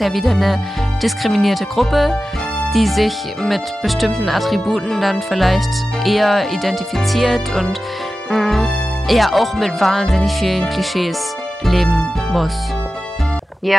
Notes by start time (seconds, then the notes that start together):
Already playing: D4 A4 D5 F#5
0.01 A5
0.26 F#2 D4 A4 D5 F#5
0.53 G5
0.77 G1 D4 A#4 D5 G5
1.29 D4 A#4 D5 G5
1.59 C5
1.81 A1 D4 A#4 D5 G5
2.09 A#4 D5 G5
2.33 D2 D4 A4 D5 F5
2.37 A5
2.85 D4 A4 D5 F5 G5
3.11 A4 D5 F5
3.37 D4 A4 D5 F5
3.63 A4 D5 F5
3.87 A1 E4 A4 C#5 E5
4.39 E4 A4 C#5 E5
4.68 D5
4.90 E4 A4 C#5 E5
5.41 A#1 D4 A#4 D5 F5 A#5
5.92 D4 A#4 D5 F5 G5
6.18 A#4 D5 F5
6.43 D4 A#4 D5 F5
6.70 A#4 D5 F5
6.95 G1 F4 G4 B4 D5
7.46 F4 G4 B4 D5 F5
7.74 C5
7.99 F4 G4 B4 D5
8.26 G4 B4 D5
8.51 C2 E4 G4 C5 E5 A5
9.05 E4 G4 C5 E5 G5
9.31 G4 C5 E5
9.56 E4 G4 C5 E5 F5
9.83 G4 C5 E5
10.08 D2 D4 A4 D5 E5
10.59 D4 A4 D5 F5
10.87 A4 C5 D5 F5
11.12 D4 A4 D5 F5
11.38 A4 D5 F5
11.64 A1 D4 A4 D5 F5 A5
12.15 A1 G4 A4 C#5 E5 G5
12.42 G5
12.67 G4 A4 C#5 E5
12.93 A4 C#5 E5
13.19 D2 D4 A4 D5 F5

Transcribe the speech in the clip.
du ja wieder eine diskriminierte Gruppe, die sich mit bestimmten Attributen dann vielleicht eher identifiziert und mhm. Ja auch mit wahnsinnig vielen Klischees leben muss. Ja,